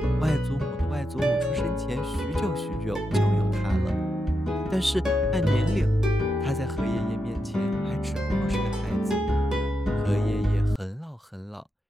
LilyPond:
<<
  \new Staff \with { instrumentName = "Nylon-string guitar" } { \time 4/4 \key a \major \tempo 4 = 156 gis'8 b'4. r4 d''8 cis''8~ | cis''4. b'2 a'8 | gis'4 bis'2 r4 | r4 cis''4 b'8 a'4 g'8~ |
g'2~ g'8 r4. | r4 c''4 b'8 a'4 gis'8~ | gis'8 b'4. r2 | }
  \new Staff \with { instrumentName = "Nylon-string guitar" } { \time 4/4 \key a \major << { <d' a' cis''>4 r8 <d' gis' cis''>4. <d' gis' cis''>4 | <cis' gis' b'>4 <cis' gis' b'>4 <cis' gis' b'>2 | <fis bis e'>4. <fis bis>2 <b e' gis'>8~ | <b e' gis'>4 <b e' gis'>4 <b e'>2 |
<bes d' g'>4. <g cis' e'>2 <g c' f'>8~ | <g c' f'>4 r8 <g c' f'>4. <g c' f'>8 r8 | <gis b eis'>4 r8 <gis b eis'>4. <gis b eis'>8 r8 | } \\ { b2 e2 | a2 e2 | gis,2 dis2 | cis2 gis,2 |
e2 a,2 | d2 a,2 | cis2 gis,2 | } >> }
  \new Staff \with { instrumentName = "Upright bass" } { \clef bass \time 4/4 \key a \major b,,4. fis,8 e,4 b,,4 | a,,4. e,8 e,4 a,,4 | gis,,4. dis,8 dis,4 dis,4 | cis,4. gis,,8 gis,,4 gis,,4 |
e,4. bes,,8 a,,4 e,4 | d,4. a,,8 a,,4 d,4 | cis,4. gis,,8 gis,,4 gis,,4 | }
>>